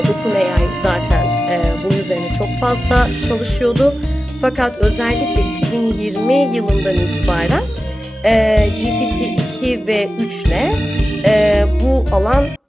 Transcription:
0.00 0.20 D#4 medium
0.04 0.61 D#4 loud
0.04 snare loud
0.04 closed hi-hat medium
0.18 1.06 C3 medium
0.18 1.06 F3 medium
0.18 1.06 A#3 medium
0.18 1.06 C4 medium
0.30 0.73 D4 medium
0.30 closed hi-hat medium
0.57 0.69 C3 medium
0.57 0.88 F4 medium
0.57 kick loud
0.57 closed hi-hat medium
0.83 1.08 A#1 medium
0.83 1.05 D#4 medium
0.83 1.14 D#4 medium
0.83 closed hi-hat medium
1.10 1.35 A#1 medium
1.10 2.44 D4 medium
1.10 1.53 F4 medium
1.10 kick loud
1.10 closed hi-hat medium
1.24 1.35 C3 medium
1.24 1.35 F3 medium
1.24 1.35 A#3 medium
1.24 1.35 D4 medium
1.37 1.81 C3 medium
1.37 1.81 F3 medium
1.37 1.81 A#3 medium
1.37 1.82 D4 medium
1.37 closed hi-hat medium
1.63 2.06 D4 medium
1.63 kick medium
1.63 closed hi-hat medium
1.90 2.35 C3 medium
1.90 2.35 F3 medium
1.90 2.34 A#3 medium
1.90 2.35 D4 medium
1.90 snare loud
1.90 closed hi-hat medium
2.16 2.59 F4 medium
2.16 closed hi-hat medium
2.30 2.79 A#1 medium
2.42 2.55 C3 medium
2.42 2.55 F3 medium
2.42 2.55 A#3 medium
2.42 2.55 D4 medium
2.42 closed hi-hat medium
2.57 2.97 C3 medium
2.57 2.96 F3 medium
2.57 2.96 A#3 medium
2.57 2.97 C4 medium
2.69 2.91 F4 medium
2.69 closed hi-hat medium
2.84 2.95 F2 medium
2.96 3.08 C2 medium
2.96 3.31 D#3 soft
2.96 3.32 A#3 soft
2.96 3.32 D4 soft
2.96 3.22 G4 medium
2.96 kick loud
2.96 crash medium
3.22 3.47 G2 medium
3.22 3.65 D4 medium
3.22 3.50 A4 medium
3.22 closed hi-hat medium
3.49 3.98 C2 medium
3.49 3.77 G4 medium
3.49 kick medium
3.49 closed hi-hat medium
3.76 4.04 D4 medium
3.76 snare loud
3.76 closed hi-hat medium
4.03 4.52 C2 medium
4.03 4.46 D#4 medium
4.03 4.28 D#4 medium
4.03 closed hi-hat medium
4.28 4.55 D4 medium
4.28 closed hi-hat medium
4.56 4.69 E2 medium
4.56 4.78 D4 medium
4.56 closed hi-hat medium
4.77 4.83 F#4 medium
4.83 4.95 F2 medium
4.83 5.59 G3 soft
4.83 5.60 A#3 soft
4.83 5.04 D#4 medium
4.83 5.38 D#4 soft
4.83 kick loud
4.83 closed hi-hat medium
4.87 5.40 G4 medium
5.09 5.22 A#2 medium
5.09 5.30 F4 medium
5.09 closed hi-hat medium
5.35 5.60 F3 medium
5.35 5.57 F4 medium
5.35 kick medium
5.35 closed hi-hat medium
5.40 5.65 D#4 medium
5.63 6.06 D#4 medium
5.63 5.92 G4 medium
5.63 snare loud
5.63 closed hi-hat medium
5.89 6.66 F3 medium
5.89 6.41 D#4 medium
5.89 closed hi-hat medium
6.15 6.59 G4 medium
6.15 closed hi-hat medium
6.42 6.71 F4 medium
6.42 closed hi-hat medium
6.68 6.82 C2 medium
6.68 7.47 D#3 soft
6.68 7.47 A#3 soft
6.68 7.47 D4 medium
6.68 7.20 A4 medium
6.68 kick medium
6.68 closed hi-hat medium
6.96 7.21 G2 medium
6.96 7.39 D4 medium
6.96 closed hi-hat medium
7.23 7.73 C2 medium
7.23 7.61 G4 medium
7.23 kick medium
7.23 closed hi-hat medium
7.49 snare loud
7.49 closed hi-hat medium
7.62 7.75 A#4 medium
7.76 8.27 C2 medium
7.76 8.20 D#4 medium
7.76 8.26 C5 medium
7.76 closed hi-hat medium
8.03 closed hi-hat medium
8.30 8.43 C2 medium
8.30 8.52 D4 medium
8.30 closed hi-hat medium
8.57 8.69 F2 medium
8.57 9.33 G3 soft
8.57 9.34 A3 soft
8.57 8.79 D#4 medium
8.57 9.34 D#4 medium
8.57 9.13 A4 medium
8.57 kick loud
8.57 closed hi-hat medium
8.84 8.96 A2 medium
8.84 9.06 F4 medium
8.84 closed hi-hat medium
9.11 9.35 F3 medium
9.11 9.32 F4 medium
9.11 9.39 F4 medium
9.11 closed hi-hat medium
9.38 9.81 D#4 medium
9.38 9.65 A4 medium
9.38 snare loud
9.38 closed hi-hat medium
9.64 10.41 F3 medium
9.64 10.15 F4 medium
9.64 closed hi-hat medium
9.92 10.35 G4 medium
9.92 closed hi-hat medium
10.19 10.46 G4 medium
10.19 snare soft
10.19 closed hi-hat medium
10.44 10.58 C2 medium
10.44 11.21 D#3 soft
10.44 11.22 A#3 soft
10.44 11.22 D4 soft
10.44 11.00 A4 medium
10.44 kick loud
10.44 closed hi-hat medium
10.72 10.97 G2 medium
10.72 11.15 D4 medium
10.72 closed hi-hat medium
10.99 11.49 C2 medium
10.99 11.40 G4 medium
10.99 kick medium
10.99 closed hi-hat medium
11.25 11.50 D#3 soft
11.25 11.50 A#3 soft
11.25 11.50 D4 soft
11.25 snare loud
11.25 closed hi-hat medium
11.38 11.51 A#4 loud
11.51 12.03 C2 medium
11.51 11.96 D#4 medium
11.51 12.02 F4 medium
11.51 closed hi-hat medium
11.80 closed hi-hat medium
12.06 12.19 C2 medium
12.06 12.28 D4 medium
12.06 closed hi-hat medium
12.31 12.46 A1 medium
12.31 12.56 D#3 soft
12.31 12.56 G3 soft
12.31 12.56 C4 medium
12.31 12.54 D#4 medium
12.31 kick loud
12.31 closed hi-hat medium

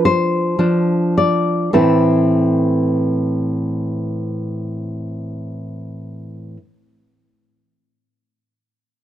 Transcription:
0.00 0.55 F3 soft
0.00 0.55 D4 soft
0.05 1.14 C5 medium
0.59 1.71 F3 soft
0.59 1.71 D4 soft
1.18 1.72 D5 medium
1.73 6.56 A2 soft
1.73 6.57 E3 soft
1.73 6.56 C4 soft
1.73 6.58 E4 soft
1.73 6.56 A4 soft

